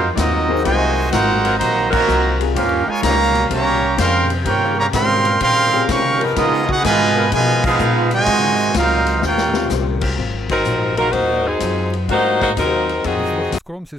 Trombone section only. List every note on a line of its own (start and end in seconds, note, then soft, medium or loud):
0.15 0.64 F#3 medium
0.15 0.64 C4 medium
0.15 0.64 D#4 medium
0.63 1.08 C3 loud
0.63 1.08 D#3 medium
0.63 1.08 G#3 loud
1.11 1.56 C4 medium
1.11 1.56 D#4 medium
1.11 1.56 F#4 medium
1.58 1.90 D#3 medium
1.58 1.90 F#3 medium
1.58 1.89 A#3 medium
1.92 2.36 D#3 medium
1.92 2.36 F#3 medium
1.92 2.36 A#3 medium
2.56 2.86 A#3 medium
2.56 2.85 C#4 medium
2.56 2.86 F4 medium
2.88 3.03 G#3 medium
3.03 3.48 C#3 medium
3.03 3.48 G3 medium
3.03 3.48 A#3 loud
3.51 3.95 G3 medium
3.51 3.95 A#3 medium
3.51 3.95 C#4 medium
3.98 4.28 C#3 medium
3.98 4.28 G3 medium
3.98 4.28 C4 medium
4.46 4.76 A#3 medium
4.46 4.76 C#4 medium
4.46 4.76 G4 medium
4.78 4.86 C#3 medium
4.78 4.85 G3 medium
4.78 4.85 A#3 medium
4.92 5.37 C#3 medium
4.92 5.38 G3 medium
4.92 5.38 C4 medium
5.41 5.86 C#3 medium
5.41 5.86 G3 medium
5.41 5.86 C4 medium
5.90 6.22 G3 medium
5.90 6.22 A#3 loud
5.90 6.22 C#4 medium
6.36 6.67 G#3 loud
6.36 6.66 B3 loud
6.36 6.67 D#4 medium
6.69 6.84 F#4 medium
6.83 7.28 B2 loud
6.83 7.28 F3 loud
6.83 7.28 G#3 loud
7.32 7.62 B2 medium
7.32 7.62 F3 medium
7.32 7.62 G#3 medium
7.65 8.09 G#3 medium
7.65 8.09 B3 loud
7.65 8.09 F4 medium
8.13 8.71 C3 medium
8.13 8.72 D#3 loud
8.13 8.72 G#3 loud
8.76 9.20 F#3 medium
8.76 9.20 C4 medium
8.76 9.20 F4 medium
9.23 9.67 A#3 medium
9.23 9.67 C#4 medium
9.23 9.68 G4 medium